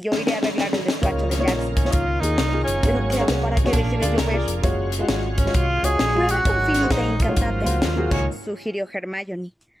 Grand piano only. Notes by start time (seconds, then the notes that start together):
1.02 C#3 A#3 D#4 F4 C#5
1.39 A#3 D#4 F4 C#5
1.84 A#3 D#4 F4 C#5
2.21 A#3 D#4 F4 G#4
2.52 A#3 D#4 F4 G#4
2.83 G#2 A#3 F#4 G#4 C#5
3.19 A#3 F#4 G#4 C#5
3.64 A#3 F#4 G#4 C#5
3.73 A#2
4.01 A#3 F4 G#4 D5
4.32 A#3 F4 G#4 D5
4.62 G#3 F4 F#4 C#5
4.99 G#3 F4 F#4 G#4
5.45 G#3 F4 F#4 C#5
5.83 G#3 F4 F#4 C#5
6.14 G#3 F4 F#4 G#4
6.45 G#2 G#3 D#4 F#4 C#5
6.81 G#3 D#4 F#4 C5
7.27 G#3 D#4 F#4 C#5
7.36 G#2
7.64 A#3 F4 F#4 C5
7.96 A#3 F4 F#4 G#4
8.11 C#2 A#3 D#4 F4 C#5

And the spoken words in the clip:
yo iré a arreglar el despacho de Jaxley. ¿Pero qué hago para que deje de llover? Prueba con finita incantatem, sugirió Hermione.